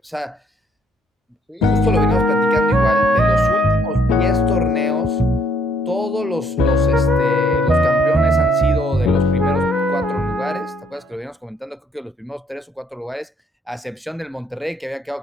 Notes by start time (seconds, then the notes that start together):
1.61 G#1 G#3 B3 D#4 A#4 F#5
1.96 G#4
2.11 A#4
2.56 muted fingered electric bass stroke
2.72 B1 C#5
3.02 muted fingered electric bass stroke
3.17 A#1 D#5
3.49 muted fingered electric bass stroke
3.64 G#1
3.95 B1
4.09 A#1 A#3 E4 G#4 C#5 F#5
5.04 muted fingered electric bass stroke
5.20 B1
6.58 C#2 C#3 C#4 E4 B4 C#5
6.67 C#5
6.92 A#4
7.08 B4
7.53 muted fingered electric bass stroke
7.68 E2 D#5
7.99 muted fingered electric bass stroke
8.15 D#2 E5
8.46 muted fingered electric bass stroke
8.61 C#2
8.92 G1
9.06 F#1 F#3 C#4 E4 G#4 A#4
9.15 B4
9.40 G#4
9.55 A#4
9.72 B4
10.02 G#4, muted fingered electric bass stroke
10.17 G#1
10.94 E4 C#5
11.25 D#4 B4
11.41 B3 G#4